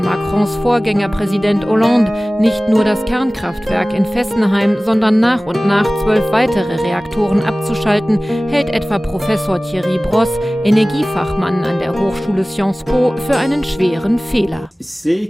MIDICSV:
0, 0, Header, 1, 2, 480
1, 0, Start_track
1, 0, Key_signature, -3, "major"
1, 0, Tempo, 606061
1, 36, Time_signature, 6, 3, 24, 8
1, 2916, Tempo, 612245
1, 11519, End_track
2, 0, Start_track
2, 0, Title_t, "Steel-string acoustic guitar"
2, 0, Program_c, 0, 25
2, 25, Note_on_c, 0, 67, 80
2, 39, Note_on_c, 0, 51, 81
2, 759, Note_on_c, 0, 55, 67
2, 986, Note_off_c, 0, 67, 0
2, 1001, Note_on_c, 0, 67, 47
2, 1235, Note_on_c, 0, 63, 48
2, 1445, Note_off_c, 0, 51, 0
2, 1446, Note_off_c, 0, 55, 0
2, 1448, Note_off_c, 0, 67, 0
2, 1451, Note_on_c, 0, 75, 106
2, 1468, Note_on_c, 0, 56, 77
2, 1941, Note_off_c, 0, 63, 0
2, 1945, Note_on_c, 0, 72, 92
2, 2176, Note_off_c, 0, 72, 0
2, 2179, Note_on_c, 0, 70, 99
2, 2196, Note_on_c, 0, 60, 68
2, 2423, Note_off_c, 0, 75, 0
2, 2432, Note_off_c, 0, 60, 0
2, 2442, Note_on_c, 0, 60, 44
2, 2663, Note_off_c, 0, 70, 0
2, 2666, Note_on_c, 0, 68, 84
2, 2886, Note_off_c, 0, 56, 0
2, 2892, Note_off_c, 0, 60, 0
2, 2899, Note_off_c, 0, 68, 0
2, 2902, Note_on_c, 0, 72, 94
2, 2921, Note_on_c, 0, 56, 81
2, 3393, Note_off_c, 0, 72, 0
2, 3406, Note_on_c, 0, 70, 88
2, 3639, Note_off_c, 0, 70, 0
2, 3641, Note_off_c, 0, 56, 0
2, 3642, Note_on_c, 0, 72, 82
2, 3650, Note_on_c, 0, 56, 55
2, 3890, Note_off_c, 0, 56, 0
2, 3895, Note_on_c, 0, 55, 58
2, 4129, Note_off_c, 0, 55, 0
2, 4132, Note_on_c, 0, 53, 59
2, 4371, Note_off_c, 0, 72, 0
2, 4371, Note_on_c, 0, 51, 80
2, 4373, Note_off_c, 0, 53, 0
2, 4376, Note_on_c, 0, 58, 54
2, 4376, Note_on_c, 0, 67, 85
2, 4611, Note_on_c, 0, 70, 93
2, 4853, Note_off_c, 0, 70, 0
2, 4857, Note_on_c, 0, 72, 86
2, 5093, Note_off_c, 0, 58, 0
2, 5096, Note_off_c, 0, 72, 0
2, 5096, Note_on_c, 0, 58, 56
2, 5097, Note_off_c, 0, 67, 0
2, 5108, Note_on_c, 0, 70, 85
2, 5333, Note_off_c, 0, 70, 0
2, 5343, Note_on_c, 0, 70, 94
2, 5604, Note_on_c, 0, 67, 80
2, 5787, Note_off_c, 0, 51, 0
2, 5814, Note_on_c, 0, 51, 79
2, 5829, Note_off_c, 0, 67, 0
2, 5843, Note_on_c, 0, 67, 75
2, 6058, Note_off_c, 0, 70, 0
2, 6525, Note_off_c, 0, 58, 0
2, 6528, Note_on_c, 0, 58, 63
2, 6767, Note_off_c, 0, 67, 0
2, 6770, Note_on_c, 0, 75, 46
2, 6997, Note_off_c, 0, 75, 0
2, 7007, Note_on_c, 0, 75, 47
2, 7214, Note_off_c, 0, 51, 0
2, 7215, Note_off_c, 0, 75, 0
2, 7239, Note_on_c, 0, 50, 82
2, 7254, Note_on_c, 0, 74, 94
2, 7736, Note_on_c, 0, 72, 90
2, 7951, Note_off_c, 0, 50, 0
2, 7955, Note_on_c, 0, 46, 60
2, 7965, Note_off_c, 0, 72, 0
2, 7971, Note_on_c, 0, 70, 105
2, 8192, Note_on_c, 0, 48, 64
2, 8194, Note_off_c, 0, 46, 0
2, 8200, Note_off_c, 0, 74, 0
2, 8424, Note_off_c, 0, 48, 0
2, 8427, Note_on_c, 0, 50, 69
2, 8431, Note_off_c, 0, 70, 0
2, 8434, Note_on_c, 0, 68, 98
2, 8667, Note_off_c, 0, 50, 0
2, 8669, Note_on_c, 0, 51, 80
2, 8670, Note_off_c, 0, 68, 0
2, 8673, Note_on_c, 0, 67, 89
2, 9160, Note_on_c, 0, 72, 90
2, 9184, Note_off_c, 0, 58, 0
2, 9386, Note_on_c, 0, 58, 65
2, 9394, Note_off_c, 0, 72, 0
2, 9408, Note_on_c, 0, 70, 73
2, 9619, Note_off_c, 0, 58, 0
2, 9629, Note_on_c, 0, 58, 44
2, 10082, Note_off_c, 0, 51, 0
2, 10107, Note_off_c, 0, 58, 0
2, 10113, Note_off_c, 0, 67, 0
2, 10113, Note_on_c, 0, 51, 67
2, 10116, Note_on_c, 0, 58, 58
2, 10117, Note_off_c, 0, 70, 0
2, 10124, Note_on_c, 0, 67, 60
2, 10128, Note_on_c, 0, 70, 66
2, 10349, Note_off_c, 0, 70, 0
2, 10352, Note_off_c, 0, 67, 0
2, 10352, Note_on_c, 0, 67, 51
2, 10478, Note_off_c, 0, 67, 0
2, 10478, Note_on_c, 0, 70, 45
2, 10838, Note_off_c, 0, 58, 0
2, 10838, Note_off_c, 0, 70, 0
2, 10841, Note_on_c, 0, 58, 50
2, 10847, Note_on_c, 0, 67, 45
2, 10855, Note_on_c, 0, 70, 57
2, 11519, Note_off_c, 0, 51, 0
2, 11519, Note_off_c, 0, 58, 0
2, 11519, Note_off_c, 0, 67, 0
2, 11519, Note_off_c, 0, 70, 0
2, 11519, End_track
0, 0, End_of_file